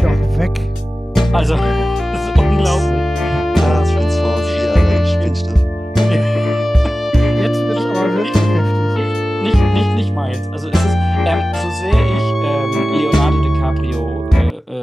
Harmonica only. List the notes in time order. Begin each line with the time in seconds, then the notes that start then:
1.59 G4
2.00 F4
2.38 G4
2.80 F4
3.59 G4
3.99 D4
5.98 D5
7.78 A#4
8.18 C5
8.59 A#4
8.97 A4
9.55 G#4
10.75 C5 E5 G5
11.54 D5 F5 A5
11.93 C#6
12.35 C#6